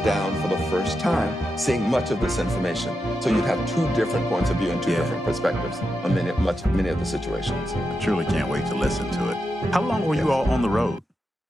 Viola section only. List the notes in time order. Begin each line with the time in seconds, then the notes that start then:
0.04 D#3
0.32 G3
0.59 A#3
0.86 G3
1.13 D#3
1.40 G3
1.68 A#3
1.95 G3
2.22 F3
2.50 A#3
2.77 C4
3.04 A#3
3.32 F3
3.58 A#3
3.87 C4
4.14 A#3
4.41 F3
4.70 A#3
4.98 C4
5.26 A#3
5.54 F3
5.81 A#3
6.09 C4
6.37 A#3
6.65 G3
6.93 C4
7.47 G3
7.74 C4
8.02 G#3
8.28 G3
8.55 C4
8.82 G3
9.09 C4
9.63 G3
9.91 C4
10.19 G#3
10.46 G3
10.72 C4